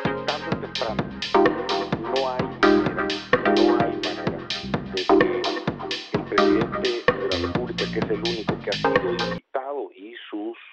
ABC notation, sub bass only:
X:1
M:4/4
L:1/16
Q:1/4=128
K:Fm
V:1 name="Sub bass" clef=bass
F,,,6- F,,, C,,3 E,,,2 F,,,4- | F,,,6- F,,, C,,3 E,,,6- | E,,,6- E,,, C,,3 z6 | z6 z C,,3 z4 F,,2 |
B,,,6- B,,, F,,,3 A,,,2 B,,,4 |]